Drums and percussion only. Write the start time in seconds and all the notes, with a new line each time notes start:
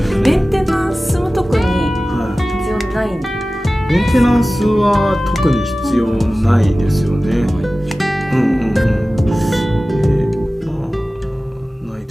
0.25 finger snap, closed hi-hat
0.66 closed hi-hat
1.09 kick, closed hi-hat
1.52 kick, closed hi-hat
1.95 closed hi-hat
2.37 kick, closed hi-hat
2.81 finger snap, closed hi-hat
3.22 closed hi-hat
3.65 kick, closed hi-hat
4.08 kick, closed hi-hat
4.51 closed hi-hat
4.93 closed hi-hat
5.36 finger snap, closed hi-hat
5.78 closed hi-hat
6.20 kick, closed hi-hat
6.63 kick, closed hi-hat
7.06 closed hi-hat
7.48 kick, closed hi-hat
7.91 finger snap, closed hi-hat
8.33 closed hi-hat
8.76 kick, closed hi-hat
9.18 kick, closed hi-hat
9.61 closed hi-hat
10.03 kick, closed hi-hat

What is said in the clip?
メンテナンスも特には必要ない？んい。メンテナンスは特に必要ないですよね。うんうんうん。